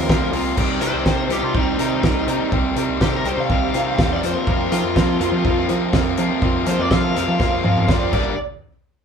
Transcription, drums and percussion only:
0.09 kick, snare
0.33 open hi-hat
0.57 kick, crash
0.81 closed hi-hat
1.06 kick, snare
1.30 snare, closed hi-hat
1.55 kick
1.79 closed hi-hat
2.03 kick, snare
2.28 closed hi-hat
2.52 kick
2.76 closed hi-hat
3.01 kick, snare
3.25 closed hi-hat
3.50 kick
3.74 closed hi-hat
3.99 kick, snare
4.23 closed hi-hat
4.47 kick
4.72 closed hi-hat
4.96 kick, snare
5.21 closed hi-hat
5.45 kick
5.69 closed hi-hat
5.93 kick, snare
6.18 closed hi-hat
6.42 kick
6.66 closed hi-hat
6.91 kick, snare
7.16 snare, closed hi-hat
7.40 kick, snare
7.65 mid tom
7.77 mid tom
7.89 kick, snare
8.13 kick, crash

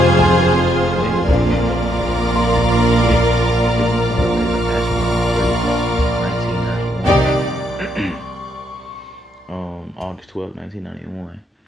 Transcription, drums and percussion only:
0.20 taiko
1.28 taiko
2.01 taiko
2.55 taiko
3.10 taiko
4.18 taiko
4.90 taiko
5.44 taiko
5.99 taiko
7.06 taiko low

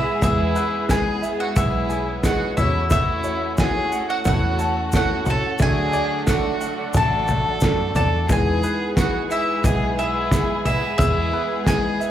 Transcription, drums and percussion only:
0.22 kick, floor tom, shaker
0.56 shaker
0.89 kick, snare, shaker
1.23 shaker
1.56 kick, floor tom, shaker
1.90 shaker
2.24 kick, snare, shaker
2.58 floor tom, shaker
2.90 kick, floor tom, shaker
3.24 shaker
3.58 kick, snare, shaker
3.92 shaker
4.25 kick, floor tom, shaker
4.59 shaker
4.92 kick, snare, shaker
5.26 floor tom, shaker
5.58 kick, floor tom, shaker
5.93 shaker
6.27 kick, snare, shaker
6.61 shaker
6.93 kick, floor tom, shaker
7.28 floor tom, shaker
7.60 kick, snare, shaker
7.95 floor tom, shaker
8.29 kick, floor tom, shaker
8.63 shaker
8.97 kick, snare, shaker
9.31 shaker
9.64 kick, floor tom, shaker
9.99 shaker
10.31 kick, snare, shaker
10.65 floor tom, shaker
10.99 kick, floor tom, shaker
11.67 kick, snare, shaker
12.01 shaker

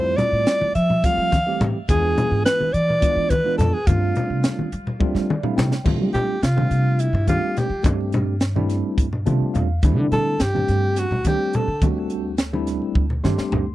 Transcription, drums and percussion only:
0.18 snare, closed hi-hat, low conga
0.34 low conga
0.47 snare, closed hi-hat
0.61 high conga, low conga
0.75 closed hi-hat
0.90 low conga
1.04 kick, closed hi-hat
1.32 kick, snare, closed hi-hat, high conga
1.48 low conga
1.61 closed hi-hat, low conga
1.89 kick, closed hi-hat, high conga
2.18 closed hi-hat, low conga
2.32 low conga
2.46 snare, closed hi-hat
2.61 high conga, low conga
2.74 closed hi-hat
2.90 low conga
3.02 kick, closed hi-hat
3.30 kick, closed hi-hat, high conga
3.47 low conga
3.59 snare, closed hi-hat, low conga
3.87 kick, closed hi-hat, high conga
4.03 low conga
4.15 closed hi-hat, low conga
4.44 snare, closed hi-hat, low conga
4.59 high conga, low conga
4.72 closed hi-hat
4.87 low conga
5.00 kick, high tom
5.15 snare
5.30 high conga
5.43 mid tom
5.58 snare, low conga
5.72 snare
5.86 kick, crash, high conga
6.01 low conga
6.14 closed hi-hat, low conga
6.43 snare, closed hi-hat
6.58 high conga, low conga
6.71 closed hi-hat
6.99 closed hi-hat
7.15 low conga
7.27 kick, closed hi-hat, high conga
7.57 snare, closed hi-hat, low conga
7.84 kick, closed hi-hat, high conga
8.01 low conga
8.12 closed hi-hat, low conga
8.41 snare, closed hi-hat
8.56 high conga, low conga
8.70 snare, closed hi-hat
8.98 kick, closed hi-hat
9.13 low conga
9.27 closed hi-hat, high conga
9.55 closed hi-hat, low conga
9.83 kick, closed hi-hat, high conga
10.12 snare, closed hi-hat, low conga
10.40 snare, closed hi-hat
10.56 high conga, low conga
10.68 snare, closed hi-hat
10.96 snare, closed hi-hat
11.12 low conga
11.25 kick, snare, closed hi-hat, high conga
11.53 closed hi-hat, low conga
11.82 kick, closed hi-hat, high conga, low conga
12.10 closed hi-hat
12.38 snare, closed hi-hat
12.54 high conga
12.67 snare, closed hi-hat, low conga
12.82 low conga
12.95 kick, high tom
13.10 low conga
13.24 snare, high conga, low conga
13.38 snare, low conga
13.52 floor tom, low conga

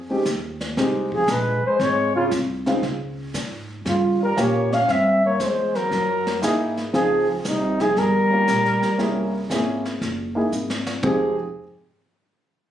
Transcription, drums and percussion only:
0.25 kick, snare, hi-hat pedal
0.61 snare
0.77 brush sweep, kick, snare
1.12 kick
1.28 kick, snare, hi-hat pedal
1.80 brush sweep, kick, snare
2.31 kick, snare, hi-hat pedal
2.66 snare
2.83 brush sweep, kick, snare
3.34 kick, snare, hi-hat pedal
3.85 brush sweep, kick, snare
4.37 kick, snare, hi-hat pedal
4.72 snare
4.88 brush sweep, kick, snare
5.40 kick, snare, hi-hat pedal
5.75 snare
5.91 brush sweep, kick, snare
6.27 snare
6.43 kick, snare, hi-hat pedal
6.77 snare
6.94 brush sweep, kick, snare
7.45 kick, snare, hi-hat pedal
7.80 snare
7.96 brush sweep, kick, snare
8.48 kick, snare, hi-hat pedal
8.65 snare
8.82 snare
8.99 brush sweep, kick, snare
9.50 kick, snare, hi-hat pedal
9.85 snare
10.01 brush sweep, kick, snare
10.52 hi-hat pedal
10.70 snare
10.86 snare
11.03 kick, floor tom

